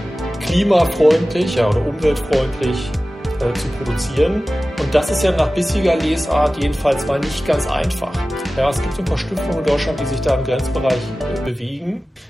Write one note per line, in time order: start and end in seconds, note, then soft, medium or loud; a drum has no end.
0.00 1.39 C3 medium
0.00 11.17 G3 medium
0.00 1.39 A3 medium
0.00 1.39 E4 medium
0.00 0.15 G4 loud
0.00 11.47 G4 medium
0.19 0.51 A1 loud
0.19 0.33 C4 medium
0.19 0.33 G4 medium
0.19 0.33 A4 loud
0.19 closed hi-hat medium
0.34 closed hi-hat medium
0.49 0.79 C5 loud
0.49 kick medium
0.49 closed hi-hat medium
0.80 1.01 A1 medium
0.80 0.89 C4 medium
0.80 0.89 G4 medium
0.80 0.89 A4 medium
0.80 1.09 C5 loud
0.80 kick medium
0.80 closed hi-hat medium
0.95 1.09 C4 medium
0.95 1.09 G4 medium
0.95 1.09 A4 medium
0.95 closed hi-hat medium
1.11 1.32 A1 loud
1.11 1.68 B4 loud
1.11 snare loud
1.11 closed hi-hat medium
1.41 1.84 G1 medium
1.41 4.14 D3 medium
1.41 6.58 A3 medium
1.41 4.14 B3 medium
1.41 1.90 B3 medium
1.41 1.90 G4 medium
1.41 1.90 A4 medium
1.41 closed hi-hat medium
1.57 closed hi-hat medium
1.72 2.90 A4 medium
1.72 kick loud
1.72 closed hi-hat medium
2.02 2.24 G1 medium
2.02 2.16 B3 medium
2.02 2.16 G4 medium
2.02 2.16 B4 medium
2.02 closed hi-hat medium
2.18 closed hi-hat soft
2.33 2.54 G1 loud
2.33 snare loud
2.33 closed hi-hat medium
2.63 2.96 G1 loud
2.63 2.78 B3 medium
2.63 2.78 G4 medium
2.63 2.78 A4 loud
2.63 closed hi-hat medium
2.79 closed hi-hat medium
2.94 kick medium
2.94 closed hi-hat medium
3.24 3.46 G1 loud
3.24 3.34 B3 medium
3.24 3.34 G4 medium
3.24 3.34 A4 loud
3.24 kick medium
3.24 closed hi-hat medium
3.40 3.54 B3 medium
3.40 3.54 G4 medium
3.40 3.54 A4 medium
3.40 closed hi-hat soft
3.55 3.77 G1 loud
3.55 snare loud
3.55 closed hi-hat medium
3.86 4.08 G1 loud
3.86 4.00 B3 medium
3.86 4.00 G4 medium
3.86 4.00 B4 loud
3.86 closed hi-hat medium
4.01 closed hi-hat medium
4.17 4.38 C2 loud
4.17 6.59 E3 medium
4.17 11.17 C4 medium
4.17 4.48 G4 loud
4.17 kick loud
4.17 closed hi-hat medium
4.47 4.69 C2 loud
4.47 4.61 C4 medium
4.47 4.61 E4 medium
4.47 4.61 A4 medium
4.47 5.08 C5 loud
4.47 closed hi-hat medium
4.62 closed hi-hat soft
4.78 4.99 C2 loud
4.78 snare loud
4.78 closed hi-hat medium
5.08 5.41 C2 loud
5.08 5.22 C4 medium
5.08 5.22 E4 medium
5.08 5.22 A4 medium
5.08 5.38 D5 loud
5.08 closed hi-hat medium
5.24 closed hi-hat medium
5.39 6.27 D5 loud
5.39 kick medium
5.39 closed hi-hat medium
5.69 5.91 C2 medium
5.69 5.79 C4 medium
5.69 5.79 E4 medium
5.69 5.79 A4 medium
5.69 kick medium
5.69 closed hi-hat medium
5.85 5.99 C4 medium
5.85 5.99 E4 medium
5.85 5.99 A4 medium
5.85 closed hi-hat medium
6.00 6.22 C2 loud
6.00 snare loud
6.00 closed hi-hat medium
6.31 6.52 C2 loud
6.31 6.45 C4 medium
6.31 6.45 E4 medium
6.31 6.45 A4 medium
6.31 6.39 C5 medium
6.31 closed hi-hat medium
6.46 closed hi-hat medium
6.61 6.83 F1 loud
6.61 9.04 F3 medium
6.61 11.47 A3 medium
6.61 7.50 G4 medium
6.61 kick loud
6.61 closed hi-hat medium
6.92 7.14 F1 loud
6.92 7.06 F4 medium
6.92 7.06 G4 medium
6.92 7.06 A4 medium
6.92 closed hi-hat medium
7.07 closed hi-hat soft
7.23 7.44 F1 loud
7.23 snare loud
7.23 closed hi-hat medium
7.53 7.86 F1 loud
7.53 7.67 F4 medium
7.53 7.67 G4 medium
7.53 7.67 A4 loud
7.53 kick medium
7.53 closed hi-hat medium
7.69 closed hi-hat medium
7.84 kick medium
7.84 closed hi-hat medium
8.14 8.36 F1 medium
8.14 8.24 F4 medium
8.14 8.24 G4 medium
8.14 8.24 A4 loud
8.14 kick medium
8.14 closed hi-hat medium
8.30 8.44 F4 medium
8.30 8.44 G4 medium
8.30 8.44 B4 medium
8.30 closed hi-hat medium
8.45 8.67 F1 loud
8.45 snare loud
8.45 closed hi-hat medium
8.76 8.97 F1 loud
8.76 8.90 F4 medium
8.76 8.90 G4 medium
8.76 8.90 A4 loud
8.76 kick medium
8.76 closed hi-hat medium
8.91 closed hi-hat medium
9.06 9.28 A1 loud
9.06 11.19 E3 medium
9.06 9.15 A4 medium
9.06 kick loud
9.06 closed hi-hat medium
9.37 9.59 A1 loud
9.37 9.51 C4 medium
9.37 9.51 G4 medium
9.37 9.51 A4 medium
9.37 9.98 D5 loud
9.37 closed hi-hat medium
9.52 closed hi-hat soft
9.68 9.89 A1 loud
9.68 snare loud
9.68 closed hi-hat medium
9.98 10.30 A1 loud
9.98 10.12 C4 medium
9.98 10.12 G4 medium
9.98 10.12 A4 medium
9.98 10.28 E5 loud
9.98 closed hi-hat medium
10.14 closed hi-hat medium
10.29 11.20 E5 loud
10.29 kick medium
10.29 closed hi-hat medium
10.59 10.81 A1 loud
10.59 10.68 C4 medium
10.59 10.68 G4 medium
10.59 10.68 A4 medium
10.59 kick medium
10.59 closed hi-hat medium
10.75 10.89 C4 medium
10.75 10.89 G4 medium
10.75 10.89 A4 medium
10.75 closed hi-hat medium
10.90 11.12 A1 loud
10.90 snare loud
10.90 closed hi-hat medium
11.20 11.47 G1 loud
11.20 11.47 D3 medium
11.20 11.47 G3 medium
11.20 11.47 B3 medium
11.20 11.47 G4 medium
11.20 11.47 A4 medium
11.20 11.47 D5 medium
11.20 closed hi-hat medium
11.36 closed hi-hat medium